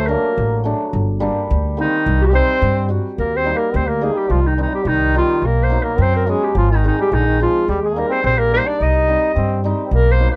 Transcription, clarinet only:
0.07 A#4
1.80 D#4
2.22 F#4 G4
2.27 G4
2.35 C5
3.19 A#4
3.37 C5
3.57 A#4
3.77 C5
3.88 A#4
4.03 G#4
4.17 G4
4.31 F4
4.47 D#4
4.62 D#4
4.74 G4
4.88 D#4
5.17 F4
5.46 A#4
5.64 C5
5.83 A#4
6.03 C5
6.16 A#4
6.30 G#4
6.44 G4
6.58 F4
6.72 D#4
6.88 D#4
7.01 G4
7.14 D#4
7.42 F4
7.70 G4
7.85 G#4
7.99 A#4
8.12 C5
8.26 C5
8.39 A#4
8.54 C5
8.67 D5
8.82 D#5
9.94 A#4
10.12 C5
10.31 A#4

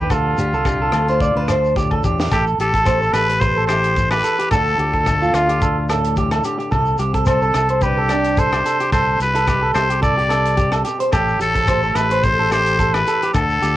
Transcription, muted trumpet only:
Already playing: G4
0.12 F4
2.33 G4
2.61 A4
3.13 B4
3.40 C5
3.67 C5
4.11 B4
4.52 A4
5.34 F4
7.28 A4
7.83 G4
8.39 C5
8.92 C5
9.22 B4
9.74 C5
10.03 D5
11.12 G4
11.41 A4
11.95 B4
12.23 C5
12.53 C5
12.93 B4
13.33 A4

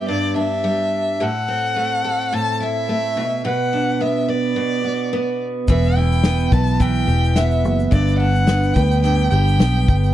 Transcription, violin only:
0.09 D5
0.37 E5
1.22 F#5
2.34 A5
2.63 E5
3.47 F#5
4.01 E5
4.29 D5
5.69 E5
5.96 G5
6.53 A5
6.81 G5
7.36 E5
7.92 D5
8.19 F#5
8.74 G5
9.02 G5
9.31 G5

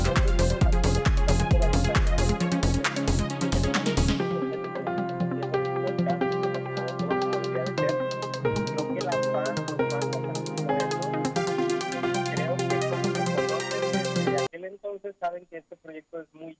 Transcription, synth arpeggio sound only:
0.05 G4
0.16 G4
0.39 G4
0.50 G3
0.61 F3
0.72 F3
0.84 C#4
1.06 G#4
1.17 C#5
1.28 G#4
1.40 G#3
1.62 F3
1.73 C#4
1.84 G#4
1.96 G#4
2.18 G#4
2.29 G#3
2.40 F3
2.51 F3
2.63 C#4
2.85 G#4
2.96 C#5
3.08 G#4
3.19 G#3
3.41 F3
3.52 C#4
3.63 G#4
3.75 G#4
3.97 G#4
4.08 G#3
4.19 F3
4.31 F3
4.42 C4
4.64 G4
4.75 C5
4.87 G4
4.98 G3
5.20 F3
5.31 C4
5.42 G4
5.54 G4
5.76 G4
5.87 G3
5.98 F3
6.10 F3
6.21 C4
6.43 G4
6.54 C5
6.66 G4
6.77 G3
6.99 F3
7.10 C4
7.22 G4
7.33 G4
7.55 G4
7.66 G3
7.78 D#3
7.89 D#3
8.00 C4
8.22 G#4
8.34 C5
8.45 G#4
8.56 G#3
8.78 D#3
8.90 C4
9.01 G#4
9.12 G#4
9.34 G#4
9.46 G#3
9.57 D#3
9.68 D#3
9.79 C4
10.02 G#4
10.13 C5
10.24 G#4
10.35 G#3
10.58 D#3
10.69 C4
10.80 C5
10.91 G#4
11.13 D#4
11.25 C4
11.36 F3
11.47 F3
11.58 C4
11.81 G4
11.92 C5
12.03 G4
12.14 G3
12.37 F3
12.48 C4
12.59 G4
12.70 G4
12.92 G4
13.04 G3
13.15 F3
13.26 F3
13.37 C4
13.60 G4
13.71 C5
13.82 G4
13.93 G3
14.16 F3
14.27 C4
14.38 G4

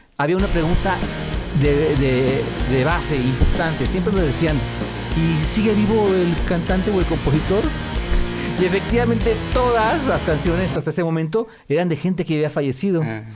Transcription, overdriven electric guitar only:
0.38 A#2 F3 A#3
1.02 D#3 A#3 D#4
1.35 A#2 F3
1.66 E3 B3 E4
1.96 A#2 F3 A#3
2.59 D#3 A#3 D#4
2.91 A#2 F3 A#3
3.54 D#3 A#3 D#4
3.85 A#2 F3
4.18 E3 B3 E4
4.49 A#2 F3 A#3
5.12 D#3 A#3 D#4
5.42 A#2 F3 A#3
6.04 D#3 A#3 D#4
6.37 A#2 F3
6.67 E3 B3 E4
6.99 A#2 F3 A#3
7.60 D#3 A#3 D#4
7.93 A#2 F3 A#3
8.57 D#3 A#3 D#4
8.89 A#2 F3
9.22 E3 B3 E4
9.52 A#2 F3 A#3
9.84 G#2 D#3 G#3
10.15 C#3 G#3 C#4
10.47 A#2 F3 A#3

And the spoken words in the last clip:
había una pregunta de, de- de base importante. Siempre nos decían, ¿y sigue vivo el cantante o el compositor? y efectivamente todas las canciones hasta ese momento eran de gente que había fallecido.